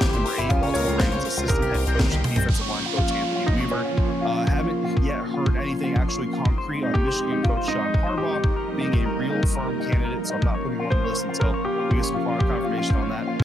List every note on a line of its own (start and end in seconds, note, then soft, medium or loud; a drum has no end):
0.00 0.12 G1 loud
0.00 0.13 E3 medium
0.00 0.47 E4 medium
0.00 0.48 G4 medium
0.00 0.52 G4 loud
0.00 0.48 C5 medium
0.00 0.48 E5 medium
0.00 0.48 C6 medium
0.00 kick loud
0.00 snare loud
0.00 closed hi-hat medium
0.13 0.24 G1 medium
0.13 0.25 C5 medium
0.13 closed hi-hat medium
0.26 open hi-hat loud
0.38 0.49 G1 medium
0.38 0.50 E4 loud
0.38 closed hi-hat medium
0.49 0.61 C#2 loud
0.49 0.62 F3 medium
0.49 1.49 C#4 medium
0.49 0.74 C#4 medium
0.49 0.75 F4 loud
0.49 2.47 A#4 medium
0.49 1.49 F5 medium
0.49 1.49 A#5 medium
0.49 kick loud
0.49 closed hi-hat medium
0.63 0.74 C#2 medium
0.63 0.75 C#5 medium
0.63 open hi-hat medium
0.74 0.86 C#2 loud
0.74 0.99 A#4 medium
0.74 1.00 C#5 loud
0.74 open hi-hat loud
0.88 0.98 C#2 medium
0.88 0.99 F4 medium
0.88 closed hi-hat medium
0.98 1.11 C#2 loud
0.98 1.12 F3 medium
0.98 1.46 F4 medium
0.98 1.50 C5 loud
0.98 kick loud
0.98 snare loud
0.98 closed hi-hat medium
1.12 1.23 C#2 medium
1.12 1.24 C#5 medium
1.12 closed hi-hat medium
1.25 open hi-hat loud
1.37 1.48 C#2 medium
1.37 1.49 F4 loud
1.37 closed hi-hat medium
1.48 1.60 C2 loud
1.48 1.61 D#3 medium
1.48 2.20 G4 medium
1.48 2.19 A#4 loud
1.48 2.48 D#5 medium
1.48 2.48 G5 medium
1.48 2.48 C6 medium
1.48 kick loud
1.48 closed hi-hat medium
1.62 1.73 C2 medium
1.62 1.74 G4 medium
1.62 closed hi-hat medium
1.74 1.85 C2 medium
1.74 open hi-hat loud
1.87 1.98 C2 medium
1.87 1.99 C4 loud
1.87 closed hi-hat medium
1.99 2.10 C2 loud
1.99 2.11 D#3 medium
1.99 kick loud
1.99 snare loud
1.99 closed hi-hat medium
1.99 high tom medium
2.11 2.22 C2 medium
2.11 2.23 G4 medium
2.11 closed hi-hat medium
2.11 high tom medium
2.24 open hi-hat loud
2.24 mid tom medium
2.36 2.47 C2 medium
2.36 2.48 C4 loud
2.36 closed hi-hat medium
2.36 mid tom medium
2.49 6.41 F3 medium
2.49 2.61 F3 medium
2.49 6.41 A#3 medium
2.49 6.41 C#4 medium
2.49 6.41 F4 medium
2.49 4.45 C#5 medium
2.49 6.41 F5 medium
2.49 kick loud
2.49 downlifter medium
2.61 2.73 C#5 medium
2.86 2.98 F4 medium
2.97 3.10 F3 medium
2.97 3.44 F4 loud
2.97 kick loud
3.11 3.23 C#5 medium
3.36 3.47 F4 medium
3.46 3.60 F3 medium
3.46 3.52 D#4 medium
3.46 kick loud
3.60 3.72 C#5 medium
3.71 4.23 C#4 medium
3.85 3.97 F4 medium
3.97 4.09 F3 medium
3.97 kick loud
4.10 4.22 C#5 medium
4.21 5.66 F4 medium
4.35 4.46 F4 medium
4.47 4.59 F3 medium
4.47 8.40 C6 medium
4.47 kick loud
4.59 4.71 C#5 medium
4.84 4.96 F4 medium
4.97 5.08 F3 medium
4.97 kick loud
5.09 5.21 C#5 medium
5.34 5.46 F4 medium
5.46 5.58 F3 medium
5.46 kick loud
5.59 5.70 C#5 medium
5.84 5.95 F4 medium
5.96 6.08 F3 medium
5.96 kick loud
6.08 6.20 C#5 medium
6.33 6.45 F4 medium
6.45 10.38 F2 medium
6.45 6.57 D#3 medium
6.45 8.42 G#3 medium
6.45 8.42 C4 medium
6.45 10.38 D#4 medium
6.45 10.38 D#5 medium
6.45 kick loud
6.58 6.70 C5 medium
6.83 6.94 D#4 medium
6.94 7.07 D#3 medium
6.94 7.45 G4 loud
6.94 kick loud
7.07 7.19 C5 medium
7.32 7.44 D#4 medium
7.43 7.56 D#3 medium
7.43 7.67 F4 medium
7.43 kick loud
7.57 7.69 C5 medium
7.68 8.20 D#4 loud
7.82 7.94 D#4 medium
7.94 8.06 D#3 medium
7.94 kick loud
8.07 8.18 C5 medium
8.18 9.63 G4 medium
8.31 8.43 D#4 medium
8.44 8.56 D#3 medium
8.44 10.40 G3 medium
8.44 13.43 A#3 medium
8.44 10.40 A#4 medium
8.44 kick loud
8.56 8.68 A#4 medium
8.81 8.93 D#4 medium
8.93 9.05 D#3 medium
8.93 kick loud
9.06 9.18 A#4 medium
9.30 9.42 D#4 medium
9.43 9.55 D#3 medium
9.43 kick loud
9.55 9.67 A#4 medium
9.80 9.92 D#4 medium
9.92 10.04 D#3 medium
9.92 kick loud
10.05 10.17 A#4 medium
10.30 10.41 D#4 medium
10.42 13.43 F3 medium
10.42 10.54 F3 medium
10.42 13.43 C#4 medium
10.42 13.43 F4 medium
10.42 12.38 A#4 medium
10.42 13.43 F5 medium
10.42 kick loud
10.55 10.66 C#5 medium
10.79 10.91 F4 medium
10.90 11.04 F3 medium
10.90 11.42 C5 loud
10.90 kick loud
11.04 11.16 C#5 medium
11.29 11.41 F4 medium
11.40 11.53 F3 medium
11.40 11.45 A#4 medium
11.40 kick loud
11.54 11.65 C#5 medium
11.65 12.16 G4 medium
11.79 11.90 F4 medium
11.91 12.03 F3 medium
11.91 kick loud
12.03 12.15 C#5 medium
12.14 12.38 F4 medium
12.28 12.40 F4 medium
12.39 12.52 F3 medium
12.39 12.65 G4 medium
12.39 13.43 D#5 medium
12.39 kick loud
12.53 12.65 C#5 medium
12.64 13.43 F4 medium
12.78 12.89 F4 medium
12.90 13.02 F3 medium
12.90 kick loud
13.03 13.14 C#5 medium
13.27 13.39 F4 medium